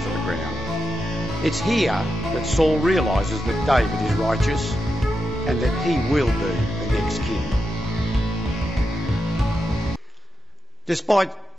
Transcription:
Already playing: E3 A3 C#4 E4 C#5 A5 C#6
0.05 A1 A2 C#4
0.36 C#2 A3
0.55 B3
0.67 E2 E4
0.98 A1 C#4
1.29 A1 A3 D#4 B5
1.60 A1 E3 C#4
1.91 A1 A3
2.23 C#2 C#4 E4
2.53 A1 A2, kick, floor tom
2.83 A1 A3 F#4
3.00 floor tom
3.15 A1 E4, kick
3.46 A1 C#4 G#4, floor tom
3.62 floor tom
3.77 A1 A3 F#4, kick, floor tom
4.08 A1 E3 E4, floor tom, mid tom
4.40 A1 A3 G#4, kick, mid tom
4.56 floor tom
4.71 A1 C#4, floor tom
4.87 floor tom
5.02 A1 A2 A4, kick, floor tom
5.34 C#2 A3
5.48 G#4, floor tom
5.64 E2 E4 F#4, kick
5.96 A1 C#4, floor tom
6.12 E4, floor tom
6.27 A1 A3 E4, kick, floor tom
6.58 A1 E3, floor tom, mid tom
6.90 A1 A3 G#4, kick, mid tom
7.05 floor tom
7.21 C#2 C#4, floor tom
7.37 floor tom
7.52 A1 A2, kick, floor tom
7.84 A1 A3
7.99 floor tom
8.15 A1 E4, kick
8.46 A1 C#4, floor tom
8.61 floor tom
8.77 A1 A3, kick, floor tom
9.08 A1 E3, floor tom, mid tom
9.39 A1 A3 C#4, kick, mid tom
9.55 floor tom
9.70 A1 C#4, floor tom
9.86 floor tom

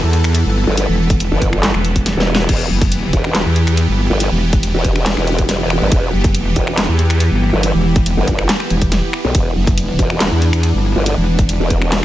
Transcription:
Already playing: E3 B3 A4
0.03 E2
0.13 closed hi-hat
0.24 finger snap, closed hi-hat
0.35 closed hi-hat
0.46 G1
0.67 G1
0.77 closed hi-hat
0.89 E1
1.10 kick, closed hi-hat
1.20 closed hi-hat
1.32 G1
1.42 kick, closed hi-hat
1.53 finger snap
1.63 snare, clap, closed hi-hat
1.74 E1, finger snap
1.85 closed hi-hat
1.96 kick, closed hi-hat
2.06 snare, closed hi-hat
2.17 E1, snare
2.35 snare
2.49 E1 G4, kick, closed hi-hat, crash, ride
2.70 F#1
2.81 kick, closed hi-hat
2.92 closed hi-hat, ride
3.13 E1, kick, closed hi-hat
3.24 finger snap
3.35 snare, clap, closed hi-hat, ride
3.46 E2
3.56 closed hi-hat
3.67 finger snap, closed hi-hat
3.77 closed hi-hat, ride
3.89 G1
4.10 G1
4.20 closed hi-hat, ride
4.31 E1
4.53 kick, closed hi-hat
4.63 closed hi-hat, ride
4.74 E1
4.84 kick, closed hi-hat
4.96 finger snap
5.06 snare, clap, closed hi-hat, ride
5.17 E1, finger snap
5.27 closed hi-hat
5.39 kick, closed hi-hat
5.49 snare, closed hi-hat, ride
5.70 finger snap
5.81 G1
5.92 E1, kick, closed hi-hat, ride
6.13 F#1
6.24 kick, closed hi-hat
6.35 closed hi-hat, ride
6.56 E1, kick, closed hi-hat
6.67 finger snap
6.77 snare, clap, closed hi-hat, ride
6.89 E2
6.99 closed hi-hat
7.10 finger snap, closed hi-hat
7.20 closed hi-hat, ride
7.32 G1
7.53 G1
7.63 closed hi-hat, ride
7.74 E1
7.96 kick, closed hi-hat
8.06 closed hi-hat, ride
8.17 G1
8.28 kick, closed hi-hat
8.39 finger snap
8.49 snare, clap, closed hi-hat, ride
8.60 finger snap
8.70 E1, closed hi-hat
8.82 kick, closed hi-hat
8.92 snare, closed hi-hat, ride
9.13 finger snap
9.24 B1
9.35 E1 D4, kick, closed hi-hat, ride
9.56 F#1
9.67 kick, closed hi-hat
9.78 closed hi-hat, ride
9.99 E1, kick, closed hi-hat
10.10 finger snap
10.20 snare, clap, closed hi-hat, ride
10.32 E2
10.42 closed hi-hat
10.53 finger snap, closed hi-hat
10.63 closed hi-hat, ride
10.74 G1
10.96 G1
11.06 closed hi-hat, ride
11.17 E1
11.39 kick, closed hi-hat
11.49 closed hi-hat, ride
11.60 E1
11.70 kick, closed hi-hat
11.82 finger snap
11.92 snare, clap, closed hi-hat, ride

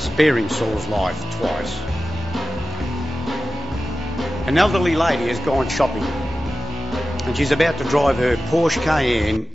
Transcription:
0.04 F#1 A2 G3, kick, open hi-hat
0.28 A2 G3
0.50 A1 A2 F#3, snare, open hi-hat
0.73 A1 A2 F#3, kick
0.96 A1 A2 E3, kick, open hi-hat
1.19 A1 A2 E3
1.42 C2 A2 F#3, snare, open hi-hat
1.65 C2 A2 F#3
1.88 E2 A2 G3, kick, open hi-hat
2.12 A2 G3
2.33 F#2 A2 F#3, snare, open hi-hat
2.56 F#2 A2 F#3, kick
2.79 E1 E2 B2, kick, open hi-hat
3.03 E1 E2 B2
3.25 G#1 E2 C#3, snare, open hi-hat
3.48 G#1 E2 C#3
3.71 D2 E2 D3, kick, open hi-hat
3.96 E2 D3
4.17 E1 E2 C#3, snare, open hi-hat
4.40 E1 E2 C#3, kick
4.63 E1 E2 B2, kick, open hi-hat
4.86 E1 E2 B2
5.08 G#1 E2 C#3, snare, open hi-hat
5.32 G#1 E2 C#3
5.54 B1 E2 D3, kick, open hi-hat
5.78 E2 D3
6.00 C#2 E2 C#3, snare, open hi-hat
6.23 C#2 E2 C#3, kick
6.46 B1 B2 F#3, kick, open hi-hat
6.69 B1 B2 F#3
6.91 D#2 B2 G#3, snare, open hi-hat
7.14 D#2 B2 G#3
7.37 A1 B2 A3, kick, open hi-hat
7.60 B2 A3
7.84 B1 B2 G#3, snare, open hi-hat
8.06 B1 B2 G#3, kick
8.29 A1 A2 E3, kick, open hi-hat
8.52 A1 A2 E3
8.75 C#2 A2 F#3, snare, open hi-hat
8.97 C#2 A2 F#3
9.20 E2 A2 G3, kick, open hi-hat

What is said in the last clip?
sparing Saul's life twice. An elderly lady has gone shopping and she's about to drive her Porsche Cayenne